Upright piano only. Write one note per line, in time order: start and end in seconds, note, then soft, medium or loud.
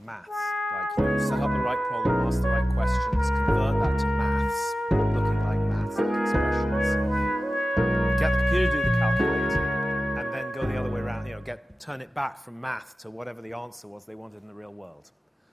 0.97 1.51 B3 medium
0.97 1.51 C#4 medium
0.97 1.52 D#4 medium
0.97 1.52 E4 medium
0.97 1.52 G#4 medium
2.05 2.33 B3 medium
2.05 2.33 C#4 medium
2.05 2.33 D#4 medium
2.05 2.33 E4 medium
2.05 2.33 G#4 medium
3.48 3.93 G#3 medium
3.48 3.93 C#4 medium
3.48 3.93 E4 medium
3.48 3.93 F#4 medium
3.48 3.93 A#4 medium
4.91 5.93 G#3 medium
4.91 5.93 C#4 medium
4.91 5.93 E4 medium
4.91 5.93 F#4 medium
4.91 5.00 G#4 medium
4.99 5.97 A#4 medium
5.98 6.32 G#3 medium
5.98 6.33 B3 medium
5.98 6.33 D#4 medium
5.98 6.33 F4 medium
5.98 7.00 A#4 medium
6.34 7.50 G#3 medium
6.34 7.50 B3 medium
6.34 7.50 D#4 medium
6.34 7.50 F4 medium
6.34 7.50 B4 medium
7.76 8.04 G#3 medium
7.76 8.04 B3 medium
7.76 8.05 D#4 medium
7.76 8.05 F4 medium
7.76 8.05 A#4 medium
9.19 10.36 G#3 medium
9.19 10.36 C#4 medium
9.19 10.36 E4 medium
9.19 10.36 F#4 medium
9.19 9.28 A4 medium
9.27 10.39 A#4 medium
10.62 11.16 G#3 medium
10.62 11.16 C#4 medium
10.62 11.16 E4 medium
10.62 11.16 F#4 medium
10.62 10.71 G4 medium
10.69 11.19 G#4 medium
12.05 12.41 G#3 medium
12.05 12.41 C#4 medium
12.05 12.41 D#4 medium
12.05 12.41 E4 medium
12.05 12.41 B4 medium